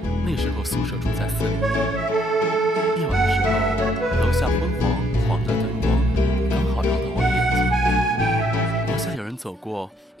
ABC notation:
X:1
M:3/4
L:1/16
Q:"Swing" 1/4=177
K:A
V:1 name="Accordion"
z12 | z6 c4 e2 | A8- A2 z2 | [K:F#m] f4 e4 c2 B2- |
B4 z8 | z12 | z12 | f6 g6 |
=g2 e6 z4 |]
V:2 name="Steel-string acoustic guitar"
[E,B,DG]2 z2 [E,B,DG] z3 [E,B,DG] z3 | [E,G,CEA]2 z2 [E,G,CEA] z3 [E,G,CEA] z3 | [E,G,CEA]2 z2 [E,G,CEA] z3 [E,G,CEA] z3 | [K:F#m] [C,E,A,CF]2 z2 [C,E,A,CF] z3 [C,E,A,CF] z3 |
[E,B,DG]2 z2 [E,B,DG] z3 [E,B,DG] z3 | [C,E,A,CF]2 z2 [C,E,A,CF] z3 [C,E,A,CF] z3 | [=C,=G,_B,E=G]2 z2 [C,G,B,EG] z3 [C,G,B,EG] z3 | [B,,F,A,DF]2 z2 [B,,F,A,DF] z3 [B,,F,A,DF] z3 |
[E,=G,CEA]2 z2 [E,G,CEA] z3 [E,G,CEA] z3 |]
V:3 name="Upright bass" clef=bass
E,,,4 C,,4 B,,,4 | A,,,12 | z12 | [K:F#m] F,,,12 |
E,,,4 C,,4 B,,,4 | A,,,4 A,,,4 B,,,4 | =C,,12 | B,,,12 |
A,,,12 |]